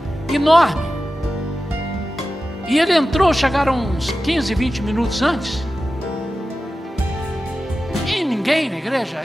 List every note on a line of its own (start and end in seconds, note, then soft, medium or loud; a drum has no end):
0.00 0.72 G2 medium
0.00 3.14 G2 medium
0.00 0.24 G3 medium
0.00 6.94 G3 medium
0.00 0.24 D4 medium
0.00 0.76 D4 medium
0.00 3.09 D4 medium
0.00 0.24 F4 medium
0.00 1.21 F4 medium
0.00 0.28 G4 medium
0.00 0.25 A#4 medium
0.00 3.09 A#4 medium
0.00 0.32 D5 medium
0.05 0.72 G1 medium
0.05 floor tom medium
0.28 1.18 G3 medium
0.28 1.19 D4 medium
0.28 1.19 F4 medium
0.28 1.23 G4 medium
0.28 0.78 A#4 medium
0.28 1.19 A#4 medium
0.28 cross-stick medium
0.75 1.20 G1 medium
0.75 1.70 D4 medium
0.75 1.67 D5 loud
0.75 floor tom medium
1.23 2.65 G1 loud
1.23 2.13 G3 medium
1.23 2.13 D4 medium
1.23 2.14 F4 medium
1.23 3.11 G4 medium
1.23 2.18 G4 medium
1.23 2.14 A#4 medium
1.23 kick medium
1.71 2.65 D4 medium
1.71 2.62 F5 loud
1.71 kick medium
1.94 floor tom medium
2.17 3.08 G3 medium
2.17 3.09 D4 medium
2.17 3.08 F4 medium
2.17 4.08 G4 medium
2.17 3.09 C5 medium
2.17 cross-stick loud
2.42 floor tom medium
2.64 3.10 A#1 medium
2.64 3.23 D4 medium
2.64 3.14 F5 medium
3.12 3.81 C2 loud
3.12 4.52 C3 medium
3.12 6.95 C3 medium
3.12 6.98 C3 medium
3.12 4.03 G3 medium
3.12 5.03 A#3 medium
3.12 4.03 C4 medium
3.12 4.04 E4 medium
3.12 6.95 E4 medium
3.12 4.04 A#4 medium
3.12 6.46 E5 medium
3.12 kick medium
3.12 floor tom medium
3.61 4.55 E4 medium
3.84 4.52 C2 medium
3.84 floor tom medium
4.07 4.99 G3 medium
4.07 4.99 C4 medium
4.07 5.00 E4 medium
4.07 5.04 G4 medium
4.07 5.00 A#4 medium
4.07 cross-stick loud
4.56 5.49 C2 loud
4.56 5.52 E4 medium
4.56 kick medium
4.56 floor tom medium
5.03 5.96 G3 medium
5.03 6.96 A#3 medium
5.03 5.97 C4 medium
5.03 5.97 E4 medium
5.03 6.01 G4 medium
5.03 5.97 A4 loud
5.03 kick medium
5.53 5.98 C2 medium
5.53 6.49 E4 medium
5.78 floor tom medium
6.01 6.93 G3 medium
6.01 6.93 C4 medium
6.01 6.94 E4 medium
6.01 6.99 G4 medium
6.01 6.94 A#4 medium
6.01 6.47 G5 medium
6.50 7.08 E4 medium
6.50 6.95 E5 medium
6.97 7.66 F1 loud
6.97 8.14 F3 medium
6.97 7.88 G3 medium
6.97 7.89 C4 medium
6.97 8.14 C4 medium
6.97 7.89 F4 medium
6.97 8.14 G4 medium
6.97 7.93 G4 medium
6.97 8.14 A4 medium
6.97 7.89 A4 medium
6.97 7.98 G5 loud
6.97 kick loud
6.97 floor tom loud
6.97 crash medium
6.97 shaker medium
7.23 shaker soft
7.46 8.14 C4 medium
7.46 shaker soft
7.69 7.92 F1 medium
7.69 floor tom medium
7.69 shaker soft
7.93 8.14 F1 medium
7.93 8.14 G3 medium
7.93 8.14 C4 medium
7.93 8.14 F4 medium
7.93 8.14 G4 medium
7.93 8.14 F5 medium
7.93 snare loud
7.93 shaker medium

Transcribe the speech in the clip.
enorme. E ele entrou, chegaram uns 15, 20 minutos antes. E ninguém na igreja.